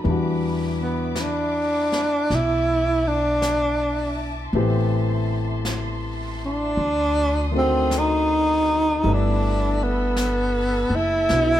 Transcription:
Already playing: B5
0.03 E2 E3 G3 B3 E5 D6, brush sweep
0.08 D4 F#4
0.82 B3
1.15 brush sweep, snare, hi-hat pedal
1.21 D4
1.92 snare
2.29 B1 A5, brush sweep, snare
2.35 E4
3.08 D4
3.42 brush sweep, snare, hi-hat pedal
4.53 A1 E3 A3 B3 C4 G4 C6, brush sweep
5.65 brush sweep, snare, hi-hat pedal
6.46 D4
6.77 D2 F#4 D5 D#6, brush sweep
7.51 D3 D#3 A3 C4
7.56 C4 F#4
7.91 brush sweep, snare, hi-hat pedal
7.98 D#4
9.02 G1 G3 A3 B3 A4 A5 B5 E6, brush sweep
9.07 D4 E4
9.14 D4
9.83 B3
10.16 brush sweep, snare, hi-hat pedal
10.90 F#1
10.96 E4
11.29 B1 B3 D4 E4 F#4, brush sweep, snare

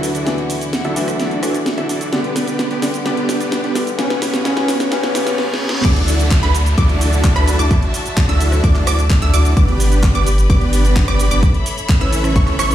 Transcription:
Already playing: D2 D3 E3 F#3 A3 D4 E4 F#4 A4 B4, riser
0.03 open hi-hat, shaker
0.15 D4 E4 F#4 A4 D5, closed hi-hat, shaker
0.25 E3 F#3 A3 D4, snare, closed hi-hat, shaker
0.38 closed hi-hat
0.50 open hi-hat, shaker
0.61 closed hi-hat, shaker
0.73 snare, closed hi-hat, shaker
0.85 D4 E4 F#4 A4 E5, closed hi-hat
0.96 E3 F#3 A3 D4, open hi-hat, shaker
1.08 cross-stick, closed hi-hat, shaker
1.20 D4 E4 F#4 A4 D5, snare, closed hi-hat, shaker
1.31 closed hi-hat
1.41 E3 F#3 A3 D4 E4 F#4 A4 D5, cross-stick, open hi-hat, shaker
1.54 closed hi-hat, shaker
1.66 snare, closed hi-hat, shaker
1.78 D4 E4 F#4 A4 E5, closed hi-hat
1.89 D4 E4 F#4 A4 D5, open hi-hat, shaker
2.01 closed hi-hat, shaker
2.11 G2 D3 G3 B3 D4 G4 B4 D5, snare, closed hi-hat, shaker
2.24 closed hi-hat
2.36 snare, open hi-hat, shaker
2.48 closed hi-hat, shaker
2.59 snare, closed hi-hat, shaker
2.71 B3 D4 G4 B4 D5, closed hi-hat
2.82 D3 G3 B3 D4, snare, open hi-hat, shaker
2.94 closed hi-hat, shaker
3.05 D3 G3 B3 D4 G4 B4 D5, snare, closed hi-hat, shaker
3.17 closed hi-hat
3.29 snare, open hi-hat, shaker
3.40 closed hi-hat, shaker
3.52 snare, closed hi-hat, shaker
3.64 B3 D4 G4 B4 D5, closed hi-hat
3.75 D3 G3 B3 D4, snare, open hi-hat, shaker
3.87 closed hi-hat, shaker
3.98 A2 C#3 E3 G3 B3 C#4 G4 B4 C#5, snare, closed hi-hat, shaker
4.10 snare, closed hi-hat
4.22 snare, open hi-hat, shaker
4.34 snare, closed hi-hat, shaker
4.44 C#3 G3 B3 C#4 G4 B4 C#5, snare, closed hi-hat, shaker
4.57 snare, closed hi-hat
4.68 snare, open hi-hat, shaker
4.80 snare, closed hi-hat, shaker
4.91 C#3 G3 B3 C#4 G4 B4 C#5, snare, closed hi-hat, reverse cymbal, shaker
5.03 snare, closed hi-hat
5.14 C#3 G3 B3 C#4 G4 B4 C#5, snare, open hi-hat, shaker
5.27 snare, closed hi-hat, shaker
5.38 B3 C#4 G4 B4 C#5, snare
5.54 snare
5.61 B3 C#4 G4 B4 C#5
5.69 snare
5.85 D2 D4 E4 F#4 A4 D5 E5 A5 D6, kick, closed hi-hat, crash, downlifter, shaker
5.96 closed hi-hat
6.08 open hi-hat, shaker
6.20 closed hi-hat, shaker
6.31 kick, clap, closed hi-hat, shaker
6.43 D2 D4 E4 F#4 A4 B4 B5, closed hi-hat
6.55 open hi-hat, shaker
6.66 closed hi-hat, shaker
6.78 D2 D4 E4 F#4 A4 D5 D6, kick, closed hi-hat, shaker
6.89 closed hi-hat
7.01 open hi-hat, shaker
7.13 closed hi-hat, shaker
7.24 kick, clap, closed hi-hat, shaker
7.36 D2 D4 E4 F#4 A4 B4 B5, cross-stick, closed hi-hat
7.48 open hi-hat, shaker
7.59 D2 D4 E4 F#4 A4 D5 D6, closed hi-hat, shaker
7.71 kick, closed hi-hat, shaker
7.82 closed hi-hat
7.94 open hi-hat, shaker
8.06 closed hi-hat, shaker
8.17 kick, clap, closed hi-hat, shaker
8.29 D2 D4 E4 F#4 A4 E5 E6, closed hi-hat
8.40 open hi-hat, shaker
8.52 cross-stick, closed hi-hat, shaker
8.64 D2 D4 E4 F#4 A4 D5 D6, kick, closed hi-hat, shaker
8.75 clap, closed hi-hat
8.87 D2 D4 E4 F#4 A4 D5 D6, cross-stick, open hi-hat, shaker
8.99 closed hi-hat, shaker
9.10 kick, clap, closed hi-hat, shaker
9.22 D2 D4 E4 F#4 A4 E5 E6, closed hi-hat
9.34 D2 D4 E4 F#4 A4 D5 D6, open hi-hat, shaker
9.45 closed hi-hat, shaker
9.57 G1 B3 D4 G4 B4 D5 B5 D6, kick, closed hi-hat, shaker
9.68 closed hi-hat
9.80 open hi-hat, shaker
9.92 closed hi-hat, shaker
10.03 kick, clap, closed hi-hat, shaker
10.15 G1 B3 D4 G4 B4 D5 D6, closed hi-hat
10.27 open hi-hat, shaker
10.38 closed hi-hat, shaker
10.50 G1 B3 D4 G4 B4 D5 D6, kick, closed hi-hat, shaker
10.61 closed hi-hat
10.73 open hi-hat, shaker
10.85 closed hi-hat, shaker
10.96 kick, clap, closed hi-hat, shaker
11.08 G1 B3 D4 G4 B4 D5 D6, cross-stick, closed hi-hat
11.19 open hi-hat, shaker
11.31 G1 B3 D4 G4 B4 D5 D6, closed hi-hat, shaker
11.43 A4 C#5 E5, kick, closed hi-hat, shaker
11.54 closed hi-hat
11.66 open hi-hat, shaker
11.78 closed hi-hat, shaker
11.89 kick, clap, closed hi-hat, shaker
12.01 A1 C#4 E4 A4 B4 E5 E6, closed hi-hat
12.13 open hi-hat, shaker
12.24 cross-stick, closed hi-hat, shaker
12.36 A1 C#4 E4 A4 B4 C#5 C#6, kick, closed hi-hat, shaker
12.47 clap, closed hi-hat
12.59 A1 C#4 E4 A4 B4 C#5 C#6, cross-stick, open hi-hat, shaker
12.71 closed hi-hat, shaker

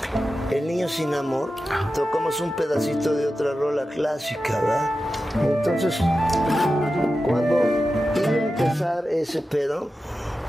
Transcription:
0.12 A2 A3 C4 E5
0.75 D4 E4
0.84 E4
0.91 F4
1.27 E4
1.40 F4
1.65 G4
1.84 A4
2.73 A2 A3 D4 E4
4.21 E5
4.35 A4
5.34 A2 D5
5.67 A3 C4 E4 E5
5.83 F5
6.00 E2 G5
6.18 A5
6.32 A3 C4 E4
6.49 A5
6.54 G5 A5
6.64 D3 G5
6.81 F5
6.97 A3 D4 F4
7.14 E5
7.29 B2 D5
7.60 A3 D4 F4
7.94 A2 D5
8.25 A3 C4 E4 E5
8.42 F5
8.58 C3 G5

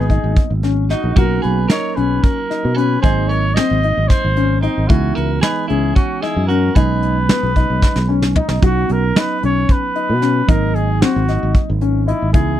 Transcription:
Already playing: G#1 F#3 A#3 B3 D#4 G#4
0.10 D#4, kick, closed hi-hat
0.24 G#1
0.37 kick, closed hi-hat
0.50 G#1
0.63 C#4, snare, closed hi-hat
0.90 D#4 F#4, snare, closed hi-hat
1.04 A#1
1.15 B1 F#3 A#3 C#4 D#4 F#4 A#4, kick, closed hi-hat
1.42 B1 G#4 B4, closed hi-hat
1.68 D#4 A#4 C#5, snare, closed hi-hat
1.95 B1 C#4 G#4 B4, closed hi-hat
2.22 F#4 A#4, kick, closed hi-hat
2.50 D#4, snare, closed hi-hat
2.65 B2
2.75 C#4 G#4 B4, closed hi-hat
3.01 G#1 F#3 A#3 C4 D#4 G#4 C5, kick, closed hi-hat
3.27 A#4 C#5, closed hi-hat
3.54 C4 C5 D#5, snare, closed hi-hat
3.71 G#1
3.83 D#4, closed hi-hat
3.97 G#1
4.08 G#4 C5, kick, snare, closed hi-hat
4.24 G#1
4.36 C#4, closed hi-hat
4.61 C4 D#4, closed hi-hat
4.77 G#1
4.87 C#2 E3 G#3 B3 C#4 D#4 E4 F#4, kick, closed hi-hat
5.15 C#2 F#4 A#4, closed hi-hat
5.41 D#4 G#4 B4, snare, closed hi-hat
5.68 C#2 C#4 E4 G#4, closed hi-hat
5.95 C#4 F#4, kick, closed hi-hat
6.21 D#4 E4 G#4, snare, closed hi-hat
6.36 F#2
6.47 C#4 F#4 A#4, closed hi-hat
6.74 B1 F#3 G#3 C#4 D#4 G#4 B4, kick, closed hi-hat
7.03 closed hi-hat
7.29 B3, snare, closed hi-hat
7.43 B1
7.56 D#4, kick, closed hi-hat
7.70 B1
7.82 kick, snare
7.96 B1, snare
8.09 C#4 G#5
8.22 snare
8.36 D#4 D#5, floor tom
8.49 B1, snare
8.61 B1 F#3 B3 C#4 D#4 F#4, kick, closed hi-hat
8.65 F#4
8.89 B1 A#4, closed hi-hat
9.16 D#4 B4, snare, closed hi-hat
9.43 B1 C#4 C#5, closed hi-hat
9.69 B4, kick, closed hi-hat
9.96 D#4, closed hi-hat
10.09 B2
10.22 C#4, snare, closed hi-hat
10.47 G#1 F#3 A#3 C4 D#4 A#4, kick, closed hi-hat
10.75 G#4, closed hi-hat
11.01 C4 F#4, snare, closed hi-hat
11.16 G#1
11.28 D#4, snare, closed hi-hat
11.43 G#1
11.55 kick, closed hi-hat
11.70 G#1
11.81 C#4, closed hi-hat
12.07 D#4 E4, closed hi-hat
12.22 G#1
12.33 C#2 E3 G#3 B3 D#4 E4 G#4, kick, closed hi-hat

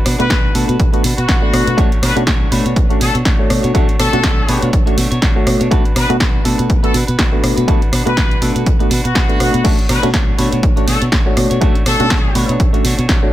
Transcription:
0.05 B2 D4 F#4 B4, cross-stick, open hi-hat
0.19 B2 A3 B3 D4 F#4 B4, closed hi-hat
0.29 B1 D4 F#4 B4, kick, snare, closed hi-hat
0.54 B2 A3 B3 D4 F#4 A4 B4, open hi-hat
0.68 B2 F#4 B4, closed hi-hat
0.80 B1, kick, closed hi-hat
0.93 A3 B3 D4 F#4 B4, closed hi-hat
1.03 B2 D4 F#4 B4, open hi-hat
1.17 B2 F#4 B4, closed hi-hat
1.28 B1 D4 F#4 B4, kick, snare, closed hi-hat
1.42 A3 B3 D4 F#4
1.53 B2, cross-stick, open hi-hat
1.66 B2 F#4 B4, closed hi-hat
1.77 B1 A3 C#4 D4 F#4 C#5, kick, closed hi-hat
1.92 closed hi-hat
2.01 B2 A3 D4 F#4 B4 C#5, cross-stick, open hi-hat
2.15 B2 A3 C#4 D4 F#4 C#5, closed hi-hat
2.26 B1 A3 D4 F#4 C#5, kick, snare, closed hi-hat
2.50 B2 A3 D4 F#4 B4 C#5, open hi-hat
2.65 B2 D4 F#4 C#5, closed hi-hat
2.76 B1, kick, closed hi-hat
2.89 A3 C#4 D4 F#4 C#5, closed hi-hat
3.00 B2 A3 D4 F#4 A4 C#5, open hi-hat
3.14 B2 D4 F#4 C#5, closed hi-hat
3.25 B1 A3 D4 F#4 C#5, kick, snare, closed hi-hat
3.39 A3 D4 F#4 C#5
3.50 B2, cross-stick, open hi-hat
3.63 B2 D4 F#4 C#5, closed hi-hat
3.74 B1 A3 C#4 D4 F#4 C#5, kick, closed hi-hat
3.89 muted fingered electric bass stroke, closed hi-hat
3.98 B2 A3 D4 F#4 A4 C#5, cross-stick, open hi-hat
4.12 B2 A3 C#4 D4 F#4 C#5, closed hi-hat
4.23 B1 A3 D4 F#4 C#5, kick, snare, closed hi-hat
4.48 B2 A3 D4 F#4 B4 C#5, open hi-hat
4.61 B2 D4 F#4 C#5, closed hi-hat
4.73 B1, kick, closed hi-hat
4.86 A3 C#4 D4 F#4 C#5, muted fingered electric bass stroke, closed hi-hat
4.97 B2 A3 D4 F#4 C#5, open hi-hat
5.11 B2 D4 F#4 C#5, closed hi-hat
5.21 B1 A3 D4 F#4 C#5, kick, snare, closed hi-hat
5.36 A3 D4 F#4 C#5
5.47 B2, cross-stick, open hi-hat
5.60 B2 D4 F#4 C#5, closed hi-hat
5.71 B1 A3 B3 D4 F#4 B4, kick, closed hi-hat
5.85 closed hi-hat
5.95 B2 D4 F#4 B4, cross-stick, open hi-hat
6.09 B2 A3 B3 D4 F#4 B4, closed hi-hat
6.20 B1 D4 F#4 B4, kick, snare, closed hi-hat
6.44 B2 A3 B3 D4 F#4 A4 B4, open hi-hat
6.58 B2 F#4 B4, closed hi-hat
6.70 B1, kick, closed hi-hat
6.83 A3 B3 D4 F#4 A4 B4, closed hi-hat
6.93 B2 D4 F#4 B4, open hi-hat
7.07 B2 F#4 B4, closed hi-hat
7.18 B1 D4 F#4 B4, kick, snare, closed hi-hat
7.32 A3 B3 D4 F#4
7.43 B2, cross-stick, open hi-hat
7.56 B2 F#4 B4, closed hi-hat
7.68 B1 A3 B3 D4 F#4 B4, kick, closed hi-hat
7.82 closed hi-hat
7.92 B2 D4 F#4 B4, cross-stick, open hi-hat
8.05 B2 A3 B3 D4 F#4 B4, closed hi-hat
8.17 B1 D4 F#4 B4, kick, snare, closed hi-hat
8.31 closed hi-hat
8.41 B2 A3 B3 D4 F#4 A4 B4, open hi-hat
8.55 B2 F#4 B4, closed hi-hat
8.66 B1, kick, closed hi-hat
8.79 A3 B3 D4 F#4 B4, closed hi-hat
8.90 B2 D4 F#4 B4, open hi-hat
9.04 B2 F#4 B4, closed hi-hat
9.15 B1 D4 F#4 B4, kick, snare, closed hi-hat
9.29 A3 B3 D4 F#4, closed hi-hat
9.40 B2, cross-stick, open hi-hat
9.53 B2 F#4 B4, closed hi-hat
9.64 B1 A3 C#4 D4 F#4 C#5, kick, closed hi-hat, crash
9.79 closed hi-hat
9.88 B2 A3 D4 F#4 B4 C#5, cross-stick, open hi-hat
10.02 B2 A3 C#4 D4 F#4 C#5, closed hi-hat
10.13 B1 A3 D4 F#4 C#5, kick, snare, closed hi-hat
10.37 B2 A3 D4 F#4 B4 C#5, open hi-hat
10.51 B2 D4 F#4 C#5, closed hi-hat
10.63 B1, kick, closed hi-hat
10.76 A3 C#4 D4 F#4 C#5, closed hi-hat
10.87 B2 A3 D4 F#4 A4 C#5, open hi-hat
11.01 B2 D4 F#4 C#5, closed hi-hat
11.12 B1 A3 D4 F#4 C#5, kick, snare, closed hi-hat
11.26 A3 D4 F#4 C#5
11.37 B2, cross-stick, open hi-hat
11.50 B2 D4 F#4 C#5, closed hi-hat
11.61 B1 A3 C#4 D4 F#4 C#5, kick, closed hi-hat
11.75 closed hi-hat
11.85 B2 A3 D4 F#4 A4 C#5, cross-stick, open hi-hat
11.99 B2 A3 C#4 D4 F#4 C#5, closed hi-hat
12.10 B1 A3 D4 F#4 C#5, kick, snare, closed hi-hat
12.34 B2 A3 D4 F#4 B4 C#5, open hi-hat
12.48 B2 D4 F#4 C#5, closed hi-hat
12.60 B1, kick, closed hi-hat
12.73 A3 C#4 D4 F#4 C#5, muted fingered electric bass stroke, closed hi-hat
12.83 B2 A3 D4 F#4 C#5, open hi-hat
12.98 B2 D4 F#4 C#5, closed hi-hat
13.08 B1 A3 D4 F#4 C#5, kick, snare, closed hi-hat
13.22 A3 D4 F#4 C#5

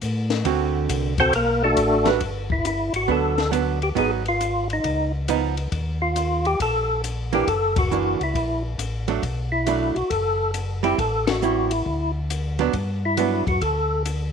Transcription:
0.01 A2, kick, hi-hat pedal, ride
0.30 snare, ride
0.45 D2 D3 A3 C4 F#4, kick, ride
0.89 C2, kick, hi-hat pedal, ride
1.18 C4 F#4 A4 C5, kick, ride
1.33 B1 A#3 A#4, kick, ride
1.64 A3 D4 F#4 A4
1.77 A1, kick, hi-hat pedal, ride
2.05 G3 D4 F#4 B4, snare, ride
2.20 G1, kick, ride
2.50 E4, kick
2.65 E4, hi-hat pedal, ride
2.93 G#1 F#4, ride
3.08 D2 F#3 B3 D4 A4, kick
3.38 snare, ride
3.51 F#3 B3 D4, hi-hat pedal, ride
3.82 G4, ride
3.95 G#1 F#3 B3 D#4 G#4, kick, ride
4.26 F4, ride
4.41 hi-hat pedal, ride
4.70 D#4, ride
4.84 C#2, kick, ride
5.28 F3 B3 D#4, hi-hat pedal, ride
5.57 ride
5.72 D#2, kick, ride
6.02 F4
6.16 hi-hat pedal, ride
6.45 G4, ride
6.60 A#1 A4, kick, ride
7.04 hi-hat pedal, ride
7.33 E3 A#3 D4 G4, ride
7.47 F#1 A4, kick, ride
7.76 F#4, kick, ride
7.91 E3 A#3 D4, hi-hat pedal
8.20 C#2 E4, ride
8.34 A#1, kick, ride
8.78 A1, hi-hat pedal, ride
9.08 F#3 A3 D4, ride
9.22 B1, kick, ride
9.52 E4
9.67 F#3 A3 D4, hi-hat pedal, ride
9.95 B1 F#4, ride
10.10 F#1 A4, kick, ride
10.54 hi-hat pedal, ride
10.83 G3 C4 E4 G4, ride
10.98 A1 A4, kick, ride
11.27 F#4, snare, ride
11.42 G3 C4 E4, hi-hat pedal
11.70 E4, ride
11.86 D2, kick
12.30 hi-hat pedal, ride
12.59 F#3 B3 D4, ride
12.73 G2, kick, ride
13.05 E4
13.17 F#3 B3 D4, hi-hat pedal, ride
13.46 F#2 F#4, kick, ride
13.61 D2 A4, kick, ride
14.05 hi-hat pedal, ride

